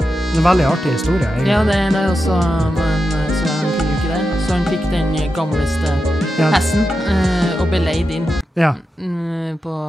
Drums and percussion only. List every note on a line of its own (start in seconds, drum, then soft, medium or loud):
0.00 kick loud
0.00 shaker soft
0.35 closed hi-hat medium
0.35 shaker medium
0.53 shaker soft
0.69 snare medium
0.69 shaker soft
1.04 closed hi-hat medium
1.04 shaker medium
1.21 kick loud
1.21 shaker soft
1.39 shaker soft
1.72 kick loud
1.72 closed hi-hat medium
1.72 shaker medium
1.91 snare medium
1.91 shaker soft
2.07 high tom medium
2.07 shaker soft
2.25 high tom medium
2.41 kick medium
2.41 closed hi-hat medium
2.41 shaker medium
2.59 mid tom medium
2.59 shaker soft
2.76 kick loud
2.76 shaker soft
3.11 closed hi-hat loud
3.11 shaker medium
3.29 shaker soft
3.45 snare medium
3.45 shaker soft
3.80 closed hi-hat medium
3.80 low woodblock medium
3.80 shaker medium
3.97 kick loud
3.97 shaker soft
4.15 shaker soft
4.48 kick loud
4.48 closed hi-hat medium
4.48 shaker medium
4.66 snare medium
4.66 low woodblock medium
4.66 shaker soft
4.84 shaker soft
5.17 closed hi-hat medium
5.17 shaker medium
5.36 shaker soft
5.52 kick loud
5.52 shaker soft
5.86 closed hi-hat loud
5.86 shaker medium
6.05 shaker soft
6.21 snare medium
6.21 shaker soft
6.55 closed hi-hat medium
6.55 low woodblock medium
6.55 shaker medium
6.73 kick loud
6.73 shaker soft
6.90 low woodblock medium
6.90 shaker soft
7.24 kick loud
7.24 closed hi-hat medium
7.24 shaker medium
7.42 snare medium
7.42 shaker soft
7.59 shaker soft
7.93 kick medium
7.93 closed hi-hat medium
7.93 shaker medium
8.12 shaker soft
8.27 kick loud
8.27 shaker soft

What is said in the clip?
Det er en veldig artig historie, egentlig. Ja, det, det er også Men så han kunne jo ikke det. Så han fikk den gamleste Ja, hesten eh, og ble leid inn ja, mm, på